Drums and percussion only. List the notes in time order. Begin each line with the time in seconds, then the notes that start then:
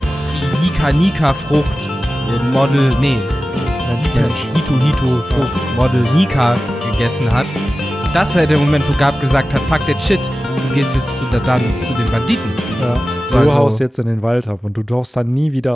0.02 kick, crash
0.29 closed hi-hat
0.53 snare, closed hi-hat
0.78 closed hi-hat
0.91 kick
1.04 closed hi-hat
1.28 kick, closed hi-hat
1.54 snare, closed hi-hat
1.66 kick
1.78 closed hi-hat
2.03 kick, closed hi-hat
2.29 closed hi-hat
2.54 snare, closed hi-hat
2.81 closed hi-hat
2.93 kick
3.07 closed hi-hat
3.31 kick, closed hi-hat
3.56 snare, closed hi-hat
3.68 kick
3.82 closed hi-hat
4.06 kick, closed hi-hat
4.31 closed hi-hat
4.55 snare, closed hi-hat
4.82 closed hi-hat
4.93 kick
5.06 closed hi-hat
5.31 kick, closed hi-hat
5.44 snare
5.56 snare, closed hi-hat
5.81 kick, closed hi-hat
6.06 closed hi-hat
6.31 closed hi-hat
6.56 snare, closed hi-hat
6.81 closed hi-hat
6.94 kick, snare
7.06 closed hi-hat
7.19 snare
7.31 kick, closed hi-hat
7.43 snare
7.55 snare, closed hi-hat
7.68 kick
7.80 closed hi-hat
8.06 kick, closed hi-hat
8.31 snare, closed hi-hat
8.55 snare, closed hi-hat
8.81 closed hi-hat
8.93 kick
9.06 closed hi-hat
9.31 kick, closed hi-hat
9.55 snare, closed hi-hat
9.69 kick
9.81 closed hi-hat
10.05 kick, closed hi-hat
10.30 closed hi-hat
10.57 snare, closed hi-hat
10.82 closed hi-hat
10.94 kick
11.07 closed hi-hat
11.20 snare
11.31 kick, closed hi-hat
11.45 snare
11.57 snare, closed hi-hat
11.70 kick
11.82 closed hi-hat
12.07 kick, closed hi-hat
12.33 snare, closed hi-hat
12.58 snare, closed hi-hat
12.83 closed hi-hat
12.95 kick
13.08 closed hi-hat
13.33 kick, closed hi-hat